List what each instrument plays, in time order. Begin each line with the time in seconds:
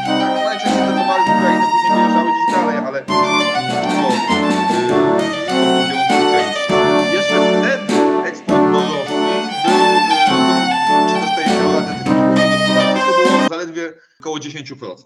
Already playing: upright bass C2
0.05 accordion G3 C4 D#4 F#5, violin F#5, ride
0.20 violin G5, accordion G5
0.36 violin D#5, accordion D#5
0.52 accordion D#5 F#5, violin F#5
0.58 accordion F#5, violin G5
0.64 upright bass D#2, accordion G3 C4 D#4 F#5, violin F#5, snare, ride
0.81 accordion G5, violin G5
0.98 violin A5
1.11 accordion A#5, violin A#5
1.25 upright bass D#2, accordion G3 A#3 D#4, kick, ride
1.87 accordion G3 A#3 D#4, ride
2.48 upright bass C#2, accordion G3 A#3 D4, snare, ride
3.08 upright bass D2, accordion F#3 A3 D4 C6, violin C6, kick, ride
3.25 violin D6
3.38 violin D5, ride
3.54 accordion F#5, violin F#5
3.69 accordion F#3 A3 D4, snare
3.84 violin G5, accordion G5
3.89 snare
3.96 violin A5, accordion A#5
4.00 accordion A5
4.09 snare
4.14 violin A#5, accordion A#5
4.28 upright bass F#2, accordion F#3 A3 D4 C6, violin C6, snare
4.42 violin A5, accordion A5
4.49 snare
4.69 snare
4.89 upright bass D2, accordion F#3 A3 D4, kick, ride
5.19 violin D#5, ride
5.33 violin D5
5.48 accordion F#3 A3 C4, violin F#5, ride
5.94 violin G5
6.09 accordion F#3 A3 D4, violin F#5, snare, ride
6.39 violin D#5
6.55 violin D5
6.68 upright bass D2, accordion F#3 A3 D4, violin D5, kick, ride
6.99 ride
7.29 accordion F#3 A3 D4, ride
7.88 accordion F#3 A3 D4, snare, ride
8.48 upright bass D2, accordion F#3 A3 D4, kick, ride
8.78 violin D#5, ride
8.93 violin D5
9.07 accordion F#3 A3 D4, violin F#5, ride
9.50 violin G5
9.66 accordion F#3 A3 D4, violin A5, snare, ride
10.10 violin G5
10.26 upright bass D2, accordion F#3 A3 C4, violin F#5, kick, ride
10.57 ride
10.71 violin A5
10.87 accordion F#3 A3 D4, ride
11.15 violin G5
11.46 upright bass D1, accordion F#3 A3 D4, violin F#5, snare, ride
11.63 upright bass F#1
11.77 upright bass A1
11.92 upright bass C2
12.06 upright bass C2, accordion G3 C4 D#4, kick, ride
12.35 accordion D#5, violin D#5, ride
12.65 accordion G3 C4 D#4, ride
12.80 violin D5, accordion D5
12.95 violin C5, accordion C5
13.24 accordion G3 C4 D4, snare, ride
13.39 violin D#5